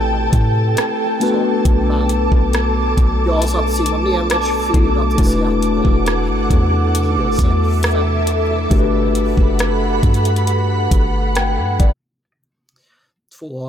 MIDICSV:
0, 0, Header, 1, 5, 480
1, 0, Start_track
1, 0, Tempo, 882353
1, 899, Time_signature, 4, 2, 24, 8
1, 6493, End_track
2, 0, Start_track
2, 0, Title_t, "Ambient pad"
2, 0, Program_c, 0, 92
2, 0, Note_on_c, 0, 69, 80
2, 0, Note_on_c, 0, 79, 76
2, 0, Note_on_c, 0, 81, 89
2, 643, Note_off_c, 0, 79, 0
2, 643, Note_off_c, 0, 81, 0
2, 660, Note_on_c, 0, 81, 73
2, 661, Note_on_c, 0, 86, 87
2, 2798, Note_off_c, 0, 69, 0
2, 2798, Note_off_c, 0, 81, 0
2, 2818, Note_on_c, 0, 69, 80
2, 4718, Note_off_c, 0, 86, 0
2, 4741, Note_on_c, 0, 83, 95
2, 6493, Note_off_c, 0, 69, 0
2, 6493, Note_off_c, 0, 83, 0
2, 6493, End_track
3, 0, Start_track
3, 0, Title_t, "Tine electric piano"
3, 0, Program_c, 1, 4
3, 0, Control_c, 1, 64, 127
3, 0, Note_on_c, 1, 57, 69
3, 0, Note_on_c, 1, 60, 66
3, 0, Note_on_c, 1, 64, 64
3, 0, Note_on_c, 1, 67, 67
3, 0, Note_on_c, 1, 71, 74
3, 634, Note_off_c, 1, 57, 0
3, 636, Note_off_c, 1, 60, 0
3, 638, Note_off_c, 1, 64, 0
3, 641, Note_off_c, 1, 67, 0
3, 642, Note_off_c, 1, 71, 0
3, 652, Note_on_c, 1, 57, 72
3, 655, Note_on_c, 1, 59, 65
3, 660, Note_on_c, 1, 62, 62
3, 664, Note_on_c, 1, 66, 66
3, 667, Control_c, 1, 64, 0
3, 669, Note_on_c, 1, 71, 81
3, 748, Control_c, 1, 64, 127
3, 2553, Note_off_c, 1, 57, 0
3, 2555, Note_off_c, 1, 59, 0
3, 2558, Note_off_c, 1, 62, 0
3, 2560, Note_off_c, 1, 66, 0
3, 2562, Note_off_c, 1, 71, 0
3, 2577, Note_on_c, 1, 57, 56
3, 2579, Note_on_c, 1, 59, 50
3, 2582, Note_on_c, 1, 62, 48
3, 2584, Note_on_c, 1, 66, 50
3, 2586, Note_on_c, 1, 69, 63
3, 2806, Note_off_c, 1, 57, 0
3, 2810, Note_off_c, 1, 62, 0
3, 2813, Note_on_c, 1, 57, 70
3, 2817, Note_on_c, 1, 62, 68
3, 2819, Note_off_c, 1, 59, 0
3, 2819, Note_off_c, 1, 66, 0
3, 2821, Note_on_c, 1, 64, 65
3, 2822, Note_off_c, 1, 69, 0
3, 2825, Note_on_c, 1, 66, 66
3, 2826, Control_c, 1, 64, 0
3, 2829, Note_on_c, 1, 70, 64
3, 2859, Note_off_c, 1, 70, 0
3, 2865, Note_on_c, 1, 71, 77
3, 2925, Control_c, 1, 64, 127
3, 4714, Note_off_c, 1, 57, 0
3, 4716, Note_off_c, 1, 62, 0
3, 4718, Note_off_c, 1, 64, 0
3, 4720, Note_off_c, 1, 66, 0
3, 4730, Note_on_c, 1, 57, 72
3, 4735, Note_on_c, 1, 62, 66
3, 4739, Note_on_c, 1, 66, 64
3, 4740, Note_off_c, 1, 71, 0
3, 4744, Note_on_c, 1, 67, 69
3, 4746, Control_c, 1, 64, 0
3, 4747, Note_on_c, 1, 70, 60
3, 4778, Note_off_c, 1, 70, 0
3, 4783, Note_on_c, 1, 71, 81
3, 4856, Control_c, 1, 64, 127
3, 6180, Note_on_c, 1, 79, 70
3, 6291, Note_off_c, 1, 79, 0
3, 6298, Note_on_c, 1, 78, 58
3, 6410, Note_off_c, 1, 78, 0
3, 6420, Note_on_c, 1, 74, 67
3, 6493, Note_off_c, 1, 57, 0
3, 6493, Note_off_c, 1, 62, 0
3, 6493, Note_off_c, 1, 66, 0
3, 6493, Note_off_c, 1, 67, 0
3, 6493, Note_off_c, 1, 71, 0
3, 6493, Note_off_c, 1, 74, 0
3, 6493, End_track
4, 0, Start_track
4, 0, Title_t, "808-style bass"
4, 0, Program_c, 2, 38
4, 0, Note_on_c, 2, 33, 102
4, 160, Note_off_c, 2, 33, 0
4, 179, Note_on_c, 2, 45, 101
4, 409, Note_off_c, 2, 45, 0
4, 900, Note_on_c, 2, 35, 105
4, 1245, Note_off_c, 2, 35, 0
4, 1261, Note_on_c, 2, 35, 100
4, 1606, Note_off_c, 2, 35, 0
4, 1619, Note_on_c, 2, 35, 101
4, 2557, Note_off_c, 2, 35, 0
4, 2580, Note_on_c, 2, 35, 96
4, 2810, Note_off_c, 2, 35, 0
4, 2821, Note_on_c, 2, 28, 102
4, 3165, Note_off_c, 2, 28, 0
4, 3183, Note_on_c, 2, 28, 102
4, 3420, Note_on_c, 2, 31, 93
4, 3428, Note_off_c, 2, 28, 0
4, 3534, Note_off_c, 2, 31, 0
4, 3539, Note_on_c, 2, 40, 102
4, 3900, Note_on_c, 2, 31, 96
4, 3908, Note_off_c, 2, 40, 0
4, 4014, Note_off_c, 2, 31, 0
4, 4019, Note_on_c, 2, 40, 109
4, 4717, Note_off_c, 2, 40, 0
4, 4739, Note_on_c, 2, 31, 109
4, 5085, Note_off_c, 2, 31, 0
4, 5100, Note_on_c, 2, 30, 98
4, 5445, Note_off_c, 2, 30, 0
4, 5457, Note_on_c, 2, 43, 100
4, 5919, Note_off_c, 2, 43, 0
4, 5937, Note_on_c, 2, 31, 110
4, 6299, Note_on_c, 2, 43, 90
4, 6307, Note_off_c, 2, 31, 0
4, 6413, Note_off_c, 2, 43, 0
4, 6418, Note_on_c, 2, 31, 98
4, 6493, Note_off_c, 2, 31, 0
4, 6493, End_track
5, 0, Start_track
5, 0, Title_t, "Drums"
5, 178, Note_on_c, 9, 36, 82
5, 179, Note_on_c, 9, 42, 78
5, 233, Note_off_c, 9, 36, 0
5, 233, Note_off_c, 9, 42, 0
5, 419, Note_on_c, 9, 42, 66
5, 426, Note_on_c, 9, 37, 117
5, 474, Note_off_c, 9, 42, 0
5, 480, Note_off_c, 9, 37, 0
5, 659, Note_on_c, 9, 42, 67
5, 714, Note_off_c, 9, 42, 0
5, 899, Note_on_c, 9, 36, 108
5, 899, Note_on_c, 9, 42, 71
5, 954, Note_off_c, 9, 36, 0
5, 954, Note_off_c, 9, 42, 0
5, 1139, Note_on_c, 9, 42, 63
5, 1193, Note_off_c, 9, 42, 0
5, 1261, Note_on_c, 9, 36, 89
5, 1315, Note_off_c, 9, 36, 0
5, 1378, Note_on_c, 9, 42, 64
5, 1385, Note_on_c, 9, 37, 108
5, 1433, Note_off_c, 9, 42, 0
5, 1439, Note_off_c, 9, 37, 0
5, 1618, Note_on_c, 9, 36, 94
5, 1619, Note_on_c, 9, 42, 60
5, 1672, Note_off_c, 9, 36, 0
5, 1674, Note_off_c, 9, 42, 0
5, 1859, Note_on_c, 9, 42, 78
5, 1914, Note_off_c, 9, 42, 0
5, 2099, Note_on_c, 9, 42, 82
5, 2154, Note_off_c, 9, 42, 0
5, 2339, Note_on_c, 9, 42, 63
5, 2345, Note_on_c, 9, 37, 116
5, 2393, Note_off_c, 9, 42, 0
5, 2399, Note_off_c, 9, 37, 0
5, 2579, Note_on_c, 9, 36, 96
5, 2580, Note_on_c, 9, 42, 66
5, 2634, Note_off_c, 9, 36, 0
5, 2634, Note_off_c, 9, 42, 0
5, 2819, Note_on_c, 9, 42, 74
5, 2820, Note_on_c, 9, 36, 111
5, 2873, Note_off_c, 9, 42, 0
5, 2874, Note_off_c, 9, 36, 0
5, 3060, Note_on_c, 9, 42, 65
5, 3114, Note_off_c, 9, 42, 0
5, 3181, Note_on_c, 9, 36, 81
5, 3236, Note_off_c, 9, 36, 0
5, 3299, Note_on_c, 9, 42, 62
5, 3305, Note_on_c, 9, 37, 103
5, 3353, Note_off_c, 9, 42, 0
5, 3360, Note_off_c, 9, 37, 0
5, 3538, Note_on_c, 9, 36, 91
5, 3540, Note_on_c, 9, 42, 61
5, 3593, Note_off_c, 9, 36, 0
5, 3594, Note_off_c, 9, 42, 0
5, 3780, Note_on_c, 9, 42, 80
5, 3834, Note_off_c, 9, 42, 0
5, 4018, Note_on_c, 9, 36, 85
5, 4020, Note_on_c, 9, 42, 80
5, 4073, Note_off_c, 9, 36, 0
5, 4074, Note_off_c, 9, 42, 0
5, 4259, Note_on_c, 9, 42, 62
5, 4265, Note_on_c, 9, 37, 114
5, 4313, Note_off_c, 9, 42, 0
5, 4320, Note_off_c, 9, 37, 0
5, 4499, Note_on_c, 9, 42, 66
5, 4554, Note_off_c, 9, 42, 0
5, 4738, Note_on_c, 9, 36, 110
5, 4739, Note_on_c, 9, 42, 73
5, 4793, Note_off_c, 9, 36, 0
5, 4793, Note_off_c, 9, 42, 0
5, 4978, Note_on_c, 9, 42, 62
5, 5033, Note_off_c, 9, 42, 0
5, 5100, Note_on_c, 9, 36, 86
5, 5154, Note_off_c, 9, 36, 0
5, 5218, Note_on_c, 9, 42, 63
5, 5224, Note_on_c, 9, 37, 108
5, 5272, Note_off_c, 9, 42, 0
5, 5279, Note_off_c, 9, 37, 0
5, 5456, Note_on_c, 9, 36, 92
5, 5457, Note_on_c, 9, 42, 51
5, 5511, Note_off_c, 9, 36, 0
5, 5512, Note_off_c, 9, 42, 0
5, 5517, Note_on_c, 9, 42, 51
5, 5572, Note_off_c, 9, 42, 0
5, 5577, Note_on_c, 9, 42, 50
5, 5632, Note_off_c, 9, 42, 0
5, 5638, Note_on_c, 9, 42, 51
5, 5692, Note_off_c, 9, 42, 0
5, 5697, Note_on_c, 9, 42, 79
5, 5752, Note_off_c, 9, 42, 0
5, 5937, Note_on_c, 9, 36, 88
5, 5938, Note_on_c, 9, 42, 80
5, 5991, Note_off_c, 9, 36, 0
5, 5992, Note_off_c, 9, 42, 0
5, 6177, Note_on_c, 9, 42, 63
5, 6183, Note_on_c, 9, 37, 109
5, 6231, Note_off_c, 9, 42, 0
5, 6238, Note_off_c, 9, 37, 0
5, 6417, Note_on_c, 9, 36, 94
5, 6417, Note_on_c, 9, 42, 66
5, 6472, Note_off_c, 9, 36, 0
5, 6472, Note_off_c, 9, 42, 0
5, 6493, End_track
0, 0, End_of_file